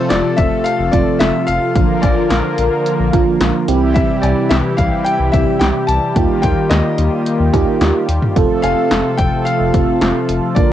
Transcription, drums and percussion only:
0.10 snare, closed hi-hat
0.38 kick, closed hi-hat
0.66 closed hi-hat
0.93 kick, closed hi-hat
1.20 snare, closed hi-hat
1.48 closed hi-hat
1.76 kick, closed hi-hat
2.03 kick, closed hi-hat, cowbell
2.31 snare, closed hi-hat
2.58 closed hi-hat
2.86 closed hi-hat
3.13 kick, closed hi-hat
3.41 snare, closed hi-hat
3.68 closed hi-hat
3.96 kick, closed hi-hat
4.23 closed hi-hat, cowbell
4.51 snare, closed hi-hat
4.78 kick, closed hi-hat
5.06 closed hi-hat
5.33 kick, closed hi-hat
5.61 snare, closed hi-hat
5.88 closed hi-hat
6.16 kick, closed hi-hat
6.43 kick, closed hi-hat
6.71 snare, closed hi-hat
6.98 closed hi-hat
7.26 closed hi-hat
7.53 kick, closed hi-hat, cowbell
7.81 snare, closed hi-hat
8.09 closed hi-hat
8.22 mid tom
8.36 kick, closed hi-hat
8.64 closed hi-hat, cowbell
8.91 snare, closed hi-hat
9.19 kick, closed hi-hat
9.47 closed hi-hat
9.74 kick, closed hi-hat
10.01 snare, closed hi-hat
10.29 closed hi-hat
10.56 kick, closed hi-hat

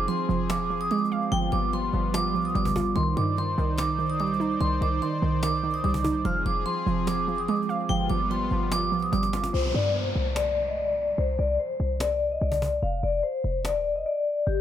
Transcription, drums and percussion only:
0.09 cajon slap
0.30 cajon slap
0.50 cajon slap
0.70 cajon slap
0.77 cajon slap
0.84 cajon slap
0.91 cajon slap
0.98 cajon slap
1.04 cajon slap
1.12 cajon slap
1.32 cajon slap
1.73 cajon slap
2.14 cajon slap
2.35 cajon slap
2.41 cajon slap
2.48 cajon slap
2.55 cajon slap
2.65 cajon bass
2.76 cajon bass
2.96 cajon slap
3.37 cajon slap
3.58 cajon slap
3.78 cajon slap
3.99 cajon slap
4.06 cajon slap
4.13 cajon slap
4.20 cajon slap
4.26 cajon slap
4.33 cajon slap
4.40 cajon slap
4.61 cajon slap
5.02 cajon slap
5.43 cajon slap
5.63 cajon slap
5.70 cajon slap
5.77 cajon slap
5.84 cajon slap
5.89 cajon slap
5.94 cajon bass
5.99 cajon slap
6.05 cajon bass
6.25 cajon slap
6.66 cajon slap
6.87 cajon slap
7.07 cajon slap
7.28 cajon slap
7.35 cajon slap
7.42 cajon slap
7.48 cajon slap
7.55 cajon slap
7.62 cajon slap
7.69 cajon slap
7.89 cajon slap
8.31 cajon slap
8.72 cajon slap
8.92 cajon slap
8.99 cajon slap
9.06 cajon slap
9.13 cajon slap
9.23 cajon slap
9.33 cajon slap
9.44 cajon slap
10.36 cajon slap
12.00 cajon slap
12.52 cajon bass
12.62 cajon bass
13.65 cajon slap

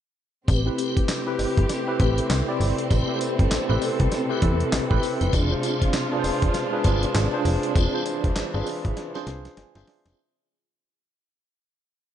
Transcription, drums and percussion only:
0.48 kick, closed hi-hat, tambourine, cowbell
0.78 closed hi-hat, tambourine
0.97 kick, closed hi-hat
1.09 snare, clap, closed hi-hat, tambourine, cowbell
1.39 open hi-hat, tambourine, cowbell
1.57 kick, closed hi-hat
1.69 snare, closed hi-hat, tambourine, cowbell
2.00 kick, closed hi-hat
2.18 closed hi-hat
2.30 snare, clap, closed hi-hat, tambourine, cowbell
2.61 open hi-hat, tambourine
2.78 closed hi-hat
2.91 kick, closed hi-hat, tambourine, cowbell
3.21 closed hi-hat, tambourine
3.39 kick, closed hi-hat
3.51 snare, clap, closed hi-hat, tambourine, cowbell
3.82 open hi-hat, tambourine, cowbell
4.00 kick, closed hi-hat
4.11 snare, closed hi-hat, tambourine, cowbell
4.42 kick, closed hi-hat
4.60 closed hi-hat
4.72 snare, clap, closed hi-hat, tambourine, cowbell
4.91 kick
5.03 open hi-hat, tambourine
5.21 closed hi-hat
5.33 kick, closed hi-hat, tambourine, cowbell
5.63 closed hi-hat, tambourine
5.82 kick, closed hi-hat
5.93 snare, clap, closed hi-hat, tambourine, cowbell
6.24 open hi-hat, tambourine, cowbell
6.42 kick, closed hi-hat
6.54 snare, closed hi-hat, tambourine, cowbell
6.84 kick, closed hi-hat
7.03 closed hi-hat
7.15 snare, clap, closed hi-hat, tambourine, cowbell
7.45 open hi-hat, tambourine
7.63 closed hi-hat
7.76 kick, closed hi-hat, tambourine, cowbell
8.06 closed hi-hat, tambourine
8.24 kick, closed hi-hat
8.36 snare, clap, closed hi-hat, tambourine, cowbell
8.66 open hi-hat, tambourine, cowbell
8.85 kick, closed hi-hat
8.97 snare, closed hi-hat, cowbell
9.15 snare
9.27 snare, closed hi-hat
9.45 snare, closed hi-hat
9.57 snare, closed hi-hat, cowbell
9.75 snare
9.87 snare, open hi-hat
10.05 snare, closed hi-hat

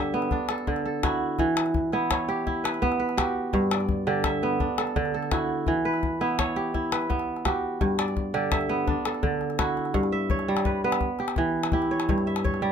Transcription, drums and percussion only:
0.22 calabash click
0.31 calabash thump
0.49 calabash click
0.58 calabash click
0.67 calabash thump
0.76 calabash click
1.03 calabash thump, calabash click
1.39 calabash thump
1.57 calabash click
1.66 calabash click
1.74 calabash thump
1.93 calabash click
2.11 calabash thump, calabash click
2.29 calabash click
2.47 calabash thump
2.65 calabash click
2.74 calabash click
2.83 calabash thump
2.92 calabash click
3.09 calabash click
3.18 calabash thump, calabash click
3.53 calabash thump
3.71 calabash click
3.80 calabash click
3.89 calabash thump
4.07 calabash click
4.24 calabash thump, calabash click
4.43 calabash click
4.60 calabash thump
4.78 calabash click
4.87 calabash click
4.96 calabash thump
5.05 calabash click
5.23 calabash click
5.32 calabash thump, calabash click
5.67 calabash thump
5.94 calabash click
6.03 calabash thump
6.21 calabash click
6.39 calabash thump, calabash click
6.56 calabash click
6.74 calabash thump
6.92 calabash click
7.02 calabash click
7.10 calabash thump
7.19 calabash click
7.36 calabash click
7.45 calabash thump, calabash click
7.81 calabash thump
7.99 calabash click
8.08 calabash click
8.17 calabash thump
8.35 calabash click
8.52 calabash thump, calabash click
8.61 calabash click
8.70 calabash click
8.88 calabash thump, calabash click
9.05 calabash click
9.15 calabash click
9.23 calabash thump
9.41 calabash click
9.50 calabash click
9.59 calabash thump, calabash click
9.77 calabash click
9.85 calabash click
9.94 calabash thump
10.03 calabash click
10.30 calabash thump
10.39 calabash click
10.57 calabash click
10.65 calabash thump
10.92 calabash click
11.01 calabash thump
11.19 calabash click
11.28 calabash click
11.36 calabash thump
11.63 calabash click
11.72 calabash thump
11.82 calabash click
12.00 calabash click
12.09 calabash thump
12.18 calabash click
12.36 calabash click
12.45 calabash thump
12.54 calabash click

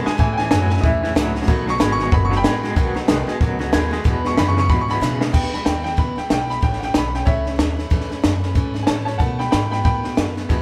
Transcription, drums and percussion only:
0.06 snare
0.19 kick, snare
0.38 snare
0.51 snare, hi-hat pedal
0.70 snare
0.77 snare
0.84 kick, snare
1.04 snare
1.16 snare, hi-hat pedal
1.35 snare
1.42 snare
1.48 kick, snare
1.68 snare
1.80 snare, hi-hat pedal
1.99 snare
2.12 kick, snare
2.32 snare
2.44 snare, hi-hat pedal
2.64 snare
2.76 kick, snare
2.95 snare
3.08 snare, hi-hat pedal
3.28 snare
3.41 kick, snare
3.60 snare
3.73 snare, hi-hat pedal
3.92 snare
4.05 kick, snare
4.25 snare
4.38 snare, hi-hat pedal
4.57 snare
4.70 kick, snare
4.89 snare
5.02 snare, hi-hat pedal
5.21 snare
5.34 kick, snare, crash
5.44 snare
5.53 snare
5.66 snare, hi-hat pedal
5.85 snare
5.98 kick, snare
6.17 snare
6.30 snare, hi-hat pedal
6.50 snare
6.63 kick, snare
6.73 snare
6.82 snare
6.94 snare, hi-hat pedal
7.14 snare
7.27 kick, snare
7.46 snare
7.59 snare, hi-hat pedal
7.78 snare
7.91 kick, snare
8.01 snare
8.11 snare
8.24 snare, hi-hat pedal
8.43 snare
8.55 kick, snare
8.75 snare
8.87 snare, hi-hat pedal
9.07 snare
9.19 kick, snare
9.40 snare
9.52 snare, hi-hat pedal
9.72 snare
9.85 kick, snare
10.04 snare
10.17 snare, hi-hat pedal
10.37 snare
10.50 kick, snare

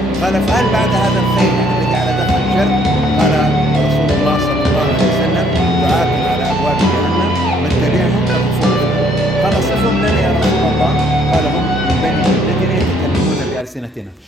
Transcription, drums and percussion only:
0.14 ride
0.48 kick, ride
1.04 ride
1.38 snare, ride
1.95 ride
2.28 kick, ride
2.85 kick, ride
3.19 snare, ride
3.75 ride
4.09 kick, ride
4.65 kick, ride
4.99 snare, ride
5.55 kick, ride
5.89 kick, ride
6.45 ride
6.79 snare, ride
7.35 ride
7.70 kick, ride
8.27 ride
8.61 snare, ride
9.17 ride
9.52 kick, ride
9.82 snare
10.07 kick, ride
10.42 snare, ride
10.99 ride
11.33 kick, ride
11.90 kick, ride
12.24 snare, ride
12.80 kick, ride
13.15 kick, crash

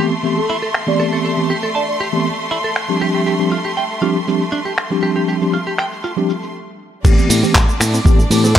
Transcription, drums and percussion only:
0.13 shaker
0.25 shaker
0.38 shaker
0.50 shaker
0.63 shaker
0.74 finger snap, shaker
0.88 shaker
1.00 shaker
1.25 shaker
1.38 shaker
1.50 shaker
1.64 shaker
1.75 shaker
1.89 shaker
2.01 shaker
2.14 shaker
2.26 shaker
2.39 shaker
2.51 shaker
2.64 shaker
2.76 finger snap, shaker
2.89 shaker
3.01 shaker
3.15 shaker
3.27 shaker
3.40 shaker
3.52 shaker
3.65 shaker
3.77 shaker
3.90 shaker
4.03 shaker
4.16 shaker
4.28 shaker
4.41 shaker
4.53 shaker
4.66 shaker
4.78 finger snap, shaker
4.91 shaker
5.03 shaker
5.16 shaker
5.28 shaker
5.41 shaker
5.54 shaker
5.67 shaker
5.78 finger snap, shaker
5.92 shaker
6.04 shaker
6.17 shaker
6.29 shaker
6.42 shaker
7.05 kick, crash, shaker
7.18 shaker
7.30 open hi-hat, shaker
7.44 shaker
7.55 kick, clap, shaker
7.69 shaker
7.81 finger snap, open hi-hat, shaker
7.94 shaker
8.06 kick, shaker
8.19 shaker
8.31 open hi-hat, shaker
8.44 shaker
8.56 clap

